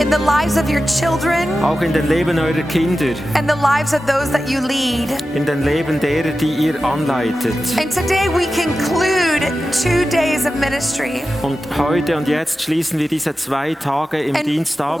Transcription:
Already playing: C2 C4 C5 E5 G5 C6
0.17 C3 A3 C4 C5 G5
0.28 A#2 G3 A#3 A#4
0.40 C#2 G#2 F3 G#3 G#4 C#5 D#5 G#5
0.61 C#3 A#3 C#4 C#5 D#5
0.65 C#5
0.86 C#2 C3 G#3 C4 C5 C#5
1.11 D#5
1.21 D#3 C4 D#4 D#5
1.32 C#2 F3 C#4 F4 C#5 D#5 F5 G#5
1.36 F5
1.58 D#5
1.79 C#2 C#3 G#3 C#5 D#5 G#5
1.83 C#4
2.05 C#5 D#5
2.17 D#3 C4 D#4 D#5
2.27 C2 E3 C4 C5 E5 G5
2.31 E4
2.52 G5
2.63 D3 A#3 D4 D5
2.75 C2 C3 G3 C4 C5 E5 G5
2.99 G5
3.10 A#2 G3 A#3 A#4
3.22 A1 A2 E3 A3 A4 C#5 G5 A5
3.47 G5
3.71 A1 A5
3.94 B5
4.17 D2 D4 F#4 A4 D5 F#5
4.43 D2 A4 F#5
4.66 B3 A4 B4 D5 F#5
4.90 D2 A4 F#5
5.03 C#4 C#5
5.13 D2 D4 F#4 A4 B4 D5 F#5
5.38 A4 F#5
5.61 D2 E4 A4 E5 F#5
5.85 D4 A4 D5 F#5
5.97 C#4 C#5
6.06 B1 D4 F#4 B4 D5 F#5
6.30 B1 B4 F#5
6.44 A3 A4
6.55 B3 B4 D5 F#5
6.79 B1 D4 B4 D5 F#5
6.90 C#4 C#5
7.01 B1 B3 F#4 B4 F#5
7.25 B4 F#5
7.48 B1 B3 B4 F#5
7.71 A3 A4 B4 F#5
7.84 B3 B4
7.95 E2 G4 B4 E5 G5
8.20 E2 B4
8.30 F#4 F#5
8.41 E4 A4 B4 E5 G5
8.67 E2 B4
8.76 D4 D5
8.87 E2 E4 G4 B4 E5 G5
9.35 E2 B3 G4 B4 G5
9.59 C#4 C#5
9.71 B3 B4
9.82 A1 D4 F#4 A4 D5 F#5
10.07 A1 C#4 A4 C#5
10.29 B3 F#4 B4
10.54 A1 A3 A4
10.66 A3 A4
10.77 A1 C#4 E4 A4 B4 C#5 E5
11.25 A1 A4 A5
11.50 F#5
11.71 D2 D4 F#4 A4 D5 F#5
11.97 D2 A4
12.20 B3 B4

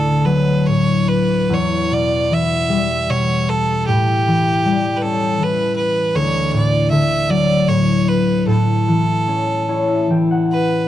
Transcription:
Already playing: D2 D3 B3 E4 A4
0.25 F#3 B4
0.66 A2 C#5
1.09 B4
1.49 E2
1.53 C#5
1.91 B2 D5
2.31 E3 E5
2.69 G3
3.09 B2 C#5
3.49 A4
3.87 A2 G4
4.28 E3
4.65 G3
4.97 B4
5.02 C#4 A4
5.40 E3 B4
5.76 B4
6.15 D2 C#5
6.51 A2 D5
6.90 D3 E5
7.30 F#3 D5
7.68 A2 C#5
8.08 B4
8.47 A2 A4
8.88 E3
9.28 C#4
9.68 E4 C#5
9.88 E5
10.10 E3 G5
10.31 F#5
10.52 B4

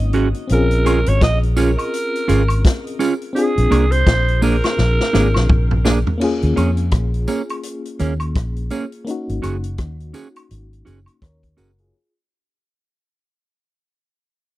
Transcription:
Already playing: G#1 A#3 C4 C#4 D#4 F#4 D#5
0.00 closed hi-hat
0.13 C#4 F#4 G#4, closed hi-hat
0.34 closed hi-hat
0.47 A#1 C4 C#4, closed hi-hat
0.52 F4 G#4 A#4
0.71 closed hi-hat
0.85 C#4 F4 G#4, closed hi-hat, tambourine, high woodblock
1.06 G#1 C#5, closed hi-hat
1.21 A#1 D#5, kick, snare, closed hi-hat
1.43 closed hi-hat
1.57 C#4 F4 G#4 A#4, closed hi-hat, tambourine
1.78 closed hi-hat, high woodblock
1.94 closed hi-hat
2.15 closed hi-hat
2.28 G#1 C#4 F4 G#4, closed hi-hat, tambourine
2.48 closed hi-hat, high woodblock
2.65 kick, snare, closed hi-hat
2.87 closed hi-hat
2.99 C#4 F4 G#4, closed hi-hat, tambourine
3.22 closed hi-hat
3.33 C4 D4 F4 G#4, closed hi-hat
3.39 G#4
3.58 A#1, closed hi-hat
3.71 C2 A#3 D4 G#4, closed hi-hat, tambourine, high woodblock
3.91 C5, closed hi-hat
4.06 A#1, kick, snare, closed hi-hat
4.28 closed hi-hat
4.42 A#3 D4 G#4 A#4, open hi-hat, tambourine
4.64 snare, closed hi-hat, high woodblock
4.78 A#1, snare
5.00 snare
5.13 G#1 A#3 C4 D4 F4 G#4, snare, tambourine
5.34 A#1, snare, high woodblock
5.49 A#1, kick, mid tom
5.71 mid tom
5.85 A#3 D4 G#4, snare, tambourine
6.07 floor tom
6.18 A#3 C#4, crash
6.22 F4 G#4
6.42 D#2, closed hi-hat
6.56 F2 A#3 C#4 G#4, closed hi-hat, tambourine, high woodblock
6.77 closed hi-hat
6.91 A#1, kick, cross-stick, closed hi-hat
7.14 closed hi-hat
7.28 A#3 C#4 G#4, closed hi-hat, tambourine
7.49 closed hi-hat, high woodblock
7.63 closed hi-hat
7.85 closed hi-hat
7.99 D#2 A#3 C#4 G#4, closed hi-hat, tambourine
8.20 closed hi-hat, high woodblock
8.35 A#1, kick, cross-stick, closed hi-hat
8.56 closed hi-hat
8.70 A#3 C#4 G#4, closed hi-hat, tambourine
8.92 closed hi-hat
9.05 A#3 C#4 D#4, closed hi-hat
9.11 F#4
9.29 G#1, closed hi-hat
9.42 F#1 C#4 F#4 G#4, closed hi-hat, tambourine, high woodblock
9.64 closed hi-hat
9.78 D#2, kick, cross-stick, closed hi-hat
10.00 closed hi-hat
10.14 C#4 F#4 G#4, closed hi-hat, tambourine
10.36 closed hi-hat, high woodblock
10.51 G#1, closed hi-hat
10.73 closed hi-hat
10.85 F#1 C#4 F#4 G#4, closed hi-hat, tambourine
11.06 closed hi-hat, high woodblock
11.22 D#2 A#4 C#5, kick, cross-stick, closed hi-hat
11.43 kick, closed hi-hat
11.57 F#1 C#4 F#4 G#4 A#4, closed hi-hat, tambourine
11.78 F4 G#4, closed hi-hat

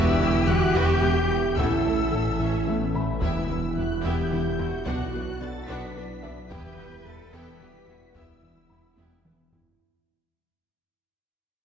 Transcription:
Already playing: E1 D3 B3 E4 F#4 G4 B4 E5 A5 E6
0.20 E1 E3 B3 F#4 G4 B4
0.47 E1 E2 G3 B3 F#4 G4 F#6
0.74 E1 E2 E3 B3 F#4 G4 B4 E5 G6
1.02 E1 E3 B3 F#4 G4 B4
1.29 E1 E2 B3 E4 F#4 G4
1.57 A1 A2 E3 A3 C#4 E4 A4 E5 F#5 E6, taiko
1.85 A1 A3 C#4 E4 C#5
2.12 A1 A2 C#4 E4 A4
2.39 A1 A2 A3 C#4 A4 E5
2.66 A1 A3 B3 E4 C#5
2.94 A1 A2 A3 C#4 A4 B4 B5
3.21 E1 E2 E3 B3 E4 G4 E5 E6, taiko
3.50 E2 E3 B3 E4 F#4 B4
3.77 E2 G3 B3 E4 F#4 G4 F#6
4.04 E2 E3 B3 E4 G4 E5 G6
4.31 E2 E3 B3 E4 F#4 B4
4.58 E2 B3 E4 F#4 G4, taiko rim
4.85 B1 B2 F#3 B3 D4 F#4 D5 F#5 F#6, taiko
5.13 B1 B3 D4 F#4 D5
5.41 B1 B2 B3 D4 A4 B4 A6
5.68 B1 B2 B3 D4 F#4 B4 F#5 B6
5.96 B1 B3 D4 F#4 D5
6.22 B1 B2 B3 D4 B4 E5
6.50 E1 E2 E3 G3 B3 E4 G4 B4 E5 G5 G6, taiko
6.77 E2 E3 B3 E4 F#4 F#5
7.05 E2 G3 B3 E4 A4 E5 A6
7.33 E2 E3 B3 E4 G4 A4 B4 G5 B6, taiko rim
7.60 E2 E3 B3 E4 F#4 G4 F#5
7.87 E2 B3 E4 F#4 E5
8.14 E2 E3 B3 E4 G4 E5 E6, taiko
8.42 E2 E3 B3 E4 B4
8.69 E2 G3 B3 E4 G4 B5
8.97 E2 E3 B3 E4 G4 E5, taiko high
9.25 E2 E3 B3 E4 B4, taiko mid
9.51 E2 B3 E4 G4, taiko low

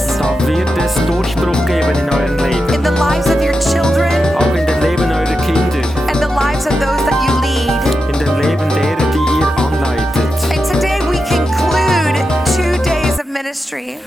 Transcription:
Already playing: A1 A2 D5
0.08 G3 C4 D#4 G4 C5 D#5 A5, pandeiro
0.22 A1 C5 D#5 A5, pandeiro
0.39 D#2 A2 C5, pandeiro
0.54 G3 C4 D#4 C5 D#5 A5, pandeiro
0.67 G4 C5 D#5 A5, pandeiro
0.79 A1 C5 D#5 A5, pandeiro
0.95 A1 A2 F3 C4 D#4 A4 C5 F5, pandeiro
1.12 A4 C5, pandeiro
1.24 muted cavaquinho stroke, pandeiro
1.35 C2 F3 C4 D#4 A4 C5 F5, pandeiro
1.52 D2 A2 F5, pandeiro
1.69 A4 C5 D#5 F5, pandeiro
1.80 F3 C4 D#4 A4 C5 F5, pandeiro
1.94 A4 C5 D5 F5, pandeiro
2.10 G1 G2 F3 B3 D4 G4 B4 F5, pandeiro
2.27 B4, muted cavaquinho stroke, pandeiro
2.38 F3 B3 D4 G4 B4 F5, pandeiro
2.52 G1 G4 A4 B4 F5, pandeiro
2.67 D2 D3, pandeiro
2.82 F3 B3 D4 G4 B4 F5, pandeiro
2.96 D4 G4 B4 F5, pandeiro
3.05 G#1 D5 F5
3.10 G4 B4 C#5, pandeiro
3.24 A1 A2 G3 C#4 E4 G4 A4 C#5 E5, pandeiro
3.40 A4 C#5 E5, pandeiro
3.53 muted cavaquinho stroke, pandeiro
3.65 E2 G3 C#4 E4 A4 C#5 E5, pandeiro
3.81 E2 E3, pandeiro
3.97 A4 C#5 E5, pandeiro
4.09 G3 C#4 E4 G4 A4 C#5 D5 E5, pandeiro
4.22 A4 C#5 E5, pandeiro
4.39 D2 D3 A3 C4 F#4 A4 C5 D5, pandeiro
4.55 D#5, muted cavaquinho stroke, pandeiro
4.67 A3 C4 F#4 A4 C5 D5, pandeiro
4.80 D2 A4 C5 D5, pandeiro
4.97 A1 A2 F#5, pandeiro
5.12 A3 C4 F#4 A4 C5 D5, pandeiro
5.25 F#4 A4 C5 D5, pandeiro
5.38 D2 A4 C5 D5, pandeiro
5.54 D3 A3 C4 F#4 A4 C5 D5, pandeiro
5.70 A4 C5 D5, pandeiro
5.81 muted cavaquinho stroke, pandeiro
5.95 A1 A3 C4 F#4 A4 C5 D5, pandeiro
6.12 A1 A2 D5, pandeiro
6.27 A4 C5 D5 F#5, pandeiro
6.39 A3 C4 F#4 A4 C5 D5, pandeiro
6.53 A4 C5 D5 G5, pandeiro
6.69 G1 G3 D4 G4 A#4 D5 G5, pandeiro
6.86 A#5, muted cavaquinho stroke, pandeiro
6.98 D4 G4 A#4 D5 G5, pandeiro
7.11 G1 A#4 D5 G5 C6, pandeiro
7.27 D2 D3, pandeiro
7.42 D4 G4 A#4 D5 G5, pandeiro
7.55 D4 A#4 D5 G5, pandeiro
7.68 G1 A#4 D5 G5, pandeiro
7.84 C2 C4 D4 D#4 G4 C5 D5 D#5, pandeiro
8.00 G4 C5 D#5, pandeiro
8.13 muted cavaquinho stroke, pandeiro
8.24 G2 D#4 G4 C5 D5 D#5, pandeiro
8.29 G4
8.42 G2 G3 D#5, pandeiro
8.58 G4 C5 D#5 G5, pandeiro
8.70 D4 D#4 G4 C5 D5 D#5, pandeiro
8.83 G4 C5 D#5 A5, pandeiro
8.99 D2 D3 A#3 D4 G4 A#4 D5 G5, pandeiro
9.15 C6, muted cavaquinho stroke, pandeiro
9.27 A#3 D4 G4 A#4 D5 G5, pandeiro
9.40 D2 A#4 D5 G5 D6, pandeiro
9.56 D2 D3 A#3 D4 G4, pandeiro
9.72 A#3 D4 G4 A#4 D5 G5, pandeiro
9.84 D4 A#4 D5 G5, pandeiro
9.97 A#1 A#4 D5 G5, pandeiro
10.14 D#2 D#3 A#3 D4 G4 D5 D#5, pandeiro
10.31 G4 D5 D#5, pandeiro
10.42 A#3 D4 G4, muted cavaquinho stroke, pandeiro
10.55 A#1 A#3 D4 G4 D5 D#5, pandeiro
10.73 A#1 A#2 D5, pandeiro
10.88 G4 D5 D#5, pandeiro
11.00 A#3 D4 G4 D5 D#5, pandeiro
11.13 G4 D5 D#5 F5, pandeiro
11.30 D#2 D#3 A#3 C4 D#4 G4 A#4 C5 D#5, pandeiro
11.46 A5, muted cavaquinho stroke, pandeiro
11.58 A#3 C4 D#4 G4 A#4 C5 D#5, pandeiro
11.70 D#2 A#4 C5 D#5 A#5, pandeiro
11.88 G2 D#3, pandeiro
12.03 A#3 C4 G4 A#4 C5 D#5 A5, pandeiro
12.15 D#4 A#4 C5 D#5, pandeiro
12.19 G5
12.29 D#2 A#4 C5 D#5 G5, pandeiro
12.46 D2 D3 A3 C4 F#4 A4 C5 D5 F#5, pandeiro
12.61 A4 C5 D5, pandeiro
12.73 muted cavaquinho stroke, pandeiro
12.78 C5
12.86 A1 A3 C4 F#4 A4 C5 D5, pandeiro
13.04 D2 A2, pandeiro
13.08 D5

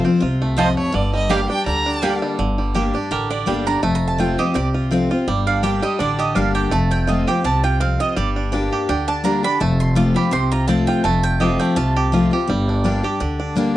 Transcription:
Already playing: F2 F4 C5
0.04 C4 F4
0.20 C2 C3 F4
0.42 A3
0.57 F2 F3 C4 F4 C5 D#5 A5
0.77 A3 C#5
0.92 G1 G2 D3 D5
1.14 G3 D#5
1.29 G3 A#3 D4 G4 D5 F5 G5
1.49 D4 G4 G5
1.66 D2 D3 G3 A#5
1.86 D4
2.02 G3 A#3 D4 G4 D5 G5
2.22 G3
2.39 G1 G2 D3
2.58 G3
2.75 G3 A#3 D4 G4
2.94 D4 G4
3.11 A1 D3 G4 A#4
3.30 D4 D5
3.46 G1 G3 A#3 D4 G4 G5
3.66 D4 G4 A#5
3.83 F1 F2 A3 A5
3.95 A#5
4.08 A5
4.18 F3 A3 C4 F4 G5
4.38 C4 F4 G4 D#5
4.54 C2 C3 C4 D5
4.74 F4
4.91 F3 A3 C4 F4
5.10 C4 F4
5.27 G1 G2 G3 D5
5.47 D4 F5
5.63 G3 A#3 D4 G4 G5
5.82 G3 D4 G4 D#5
5.99 A1 D3 D4 D5
6.19 G4 D#5
6.35 G1 G3 A#3 D4 G4 F5
6.55 G4 G5
6.71 F1 F2 A3 A5
6.91 C4 G5
7.07 F3 A3 C4 F4 D#5
7.27 C4 F4 G4 G5
7.44 C2 C3 C4 A5
7.64 F4 G5
7.80 F2 C4 F5
8.00 F4 D#5
8.16 G1 G2 G3 D5
8.36 D4
8.52 G3 A#3 D4 G4
8.73 G4
8.89 D2 D3 D4 G5
9.08 D4 A5
9.24 G3 A#3 D4 G4 A#5
9.43 D4 G4 B5
9.60 F1 F2 A3 A5
9.80 C6
9.95 F3 A3 C4 F4 D6
10.14 C4 F4 G4 B5
10.31 C2 C3 C4 C6
10.52 F4 A#5
10.68 F3 A3 C4 F4 A5
10.87 F4 G5
11.04 F1 F2 A3 A5
11.23 G5
11.40 F3 A3 C4 F4 G4 D#5
11.60 A3 G5
11.76 C2 C3 F4 A5
11.97 G4
12.12 F3 A3 C4 F4
12.31 C4 F4 G4
12.48 G1 G2 G3
12.69 D4
12.84 G3 A#3 D4 G4
13.03 D4 G4
13.20 D2 D3 D4
13.40 D4
13.56 G3 A#3 D4 G4

